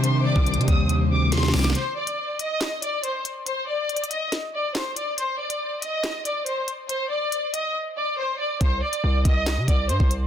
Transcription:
<<
  \new Staff \with { instrumentName = "Violin section" } { \time 4/4 \key c \minor \tempo 4 = 140 c'''8 d'''4 ees'''8 r8 d'''8 c'''8 d'''8 | c''8 d''4 ees''4 d''8 c''8 r8 | c''8 d''4 ees''8 r8 d''8 c''8 d''8 | c''8 d''4 ees''4 d''8 c''8 r8 |
c''8 d''4 ees''8 r8 d''8 c''8 d''8 | c''8 d''4 ees''4 d''8 c''8 r8 | }
  \new Staff \with { instrumentName = "Violin section" } { \time 4/4 \key c \minor r8 d''8 r2. | r1 | r1 | r1 |
r1 | r1 | }
  \new Staff \with { instrumentName = "String section" } { \time 4/4 \key c \minor <ees d' g' c''>1 | r1 | r1 | r1 |
r1 | r1 | }
  \new Staff \with { instrumentName = "Tine electric piano" } { \time 4/4 \key c \minor <c c' d'>8 ees4 g4 c'8 c8 d'8 | r1 | r1 | r1 |
r1 | r1 | }
  \new Staff \with { instrumentName = "808-style bass" } { \clef bass \time 4/4 \key c \minor c8. c,8 c16 ees,4 d,8 ees,8 c,8 | r1 | r1 | r1 |
r1 | c,8 r8 c,8 c,8. c16 c,8 g,16 c,8. | }
  \new DrumStaff \with { instrumentName = "Drums" } \drummode { \time 4/4 hh8. bd16 \tuplet 3/2 { hh16 hh16 hh16 <hh bd>16 r16 r16 } hh4 <hh sn>32 sn32 sn32 sn32 <hho sn>32 sn32 sn32 sn32 | hh8. hh16 r8 hh8 <hc hh sn>8 hh8 hh8 hh8 | hh4 \tuplet 3/2 { hh16 hh16 hh16 hh16 r16 r16 } <hh sn>4 <hc hh sn>8 hh8 | hh8. hh16 r8 hh8 <hc hh sn>8 hh8 hh8 hh8 |
hh4 hh8 hh8 r4 r4 | <hh bd>8. hh16 r8 <hh bd>8 <hc hh sn>8 <hh bd>8 hh16 bd16 hh8 | }
>>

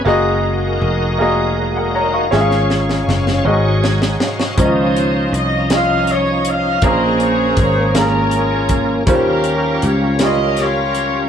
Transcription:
<<
  \new Staff \with { instrumentName = "Horn section" } { \time 6/8 \key des \major \tempo 4. = 53 << { r2. | r2. | c''4 ees''8 f''8 des''8 f''8 | ees''8 des''8 des''8 bes'4 r8 |
bes'4 des''8 ees''8 des''4 | } \\ { r2. | r2. | <ees' f'>4. r4. | <aes' c''>4. <des' f'>4. |
<des' g'>4. r8 <f' g'>4 | } >> }
  \new Staff \with { instrumentName = "Grand piano" } { \time 6/8 \key des \major << { r2 r16 <bes' ges''>16 <des'' bes''>16 <f'' des'''>16~ | <f'' des'''>16 r2 r8. | r2. | r2. |
r2. | } \\ { <bes ges' aes' ees''>4 r8 <bes ges' aes' ees''>4 r8 | <des' f' aes' fes'' f''>4 r8 <des' ges' aes' ees''>4 r8 | <des' ees' f' c'' ees''>4 r8 <des' f' ees'' c'''>4 r8 | <bes des' aes' c'''>4 r8 <bes des' aes' bes'>4 r8 |
<g des' f' c''>4 r8 <g des' f' c'''>4 r8 | } >> }
  \new Staff \with { instrumentName = "Grand piano" } { \clef bass \time 6/8 \key des \major r2. | aes,4. aes,4. | ees4. r4. | bes,4. r4. |
ees4. r4. | }
  \new Staff \with { instrumentName = "Tonewheel organ" } { \time 6/8 \key des \major << { r2. | r2 aes''8 f''8 | r2. | r2. |
r2. | } \\ { <aes ees' ges' a' bes'>2. | <aes des' f' des''>4. <aes ees' ges' c'' des''>4. | <f des' ees' ees''>2. | <bes des' aes' bes' ces''>2. |
<g des' f' bes'>2. | } >> }
  \new Staff \with { instrumentName = "Slap bass" } { \clef bass \time 6/8 \key des \major ges,,4 f,,2 | aes,,4 ges,,8 aes,,4 r8 | des,4 c,2 | bes,,4 aes,,2 |
ees,4 des,2 | }
  \new DrumStaff \with { instrumentName = "Drums" } \drummode { \time 6/8 r4. r4. | sn16 sn16 sn16 sn16 sn16 sn16 r8 sn16 sn16 sn16 sn16 | <hh bd>8 hh8 hh8 <hh sn>8 hh8 hh8 | <hh bd>8 hh8 <hh bd>8 <hh sn>8 hh8 <hh bd>8 |
<hh bd>8 hh8 hh8 <hh sn>8 <hh sn>8 hh8 | }
>>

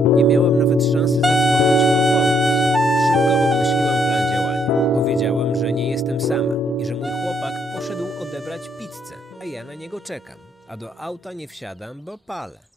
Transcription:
<<
  \new Staff \with { instrumentName = "Harmonica" } { \time 4/4 \key b \minor \tempo 4 = 78 r4. fis''2 a''8 | g''8 fis''2 r4. | r4 fis''4 d''4. b'8 | ais'2.~ ais'8 r8 | }
  \new Staff \with { instrumentName = "Tine electric piano" } { \time 4/4 \key b \minor << { r1 | r1 | r1 | r2. ais''16 fis''8. | } \\ { <b, d' e' fis' a' c'' cis''>4. r8 <b, d' e' fis' a' cis''>4. r8 | <b, d' e' g' ais' cis''>4. r8 <b, d' e' g' ais' e''>4. r8 | <b, d' e' fis' a' b' cis''>4. r8 <b, d' e' fis' a' d''>4. r8 | <fis e' g' a' ais' cis''>4. r8 <fis e' g' ais' e''>4. r8 | } >> }
>>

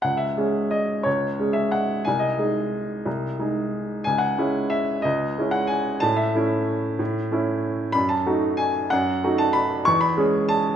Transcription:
<<
  \new Staff \with { instrumentName = "Grand piano" } { \time 3/4 \key cis \minor \tempo 4 = 184 fis''8 e''4. dis''4 | cis''4. e''8 fis''4 | gis''8 dis''2~ dis''8~ | dis''2~ dis''8 r8 |
gis''8 fis''4. e''4 | dis''4. fis''8 gis''4 | a''8 e''2~ e''8~ | e''2~ e''8 r8 |
b''8 a''4. gis''4 | fis''4. a''8 b''4 | cis'''8 b''4. a''4 | }
  \new Staff \with { instrumentName = "Grand piano" } { \time 3/4 \key cis \minor cis,4 <gis cis' gis'>2 | cis,4 <gis cis' gis'>2 | bis,,4 <gis dis' gis'>2 | bis,,4 <gis dis' gis'>2 |
cis,4 <gis cis' e'>2 | cis,4 <gis cis' e'>2 | a,4 <a cis' e'>2 | a,4 <a cis' e'>2 |
fis,4 <a dis' fis'>2 | fis,4 <a dis' fis'>2 | e,4 <gis cis' gis'>2 | }
>>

